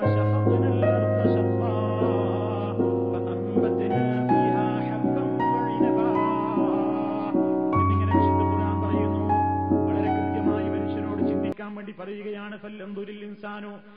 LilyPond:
\new Staff \with { instrumentName = "Grand piano" } { \time 5/4 \key fis \major \tempo 4 = 78 << { bis'4 dis''1 | fis''8 gis''4. ais''4 b''2 | cis'''8 ais''4. gis''4 fis''2 | } \\ { gis,8 <fis bis eis' ais'>4 <fis bis eis' ais'>4 <fis bis eis' ais'>4 <fis bis eis' ais'>4 <fis bis eis' ais'>8 | b,8 <fis cis' dis' fis'>4 <fis cis' dis' fis'>4 <fis cis' dis' fis'>4 <fis cis' dis' fis'>4 <fis cis' dis' fis'>8 | fis,8 <fis cis' dis' gis'>4 <fis cis' dis' gis'>4 <fis cis' dis' gis'>4 <fis cis' dis' gis'>4 <fis cis' dis' gis'>8 | } >> }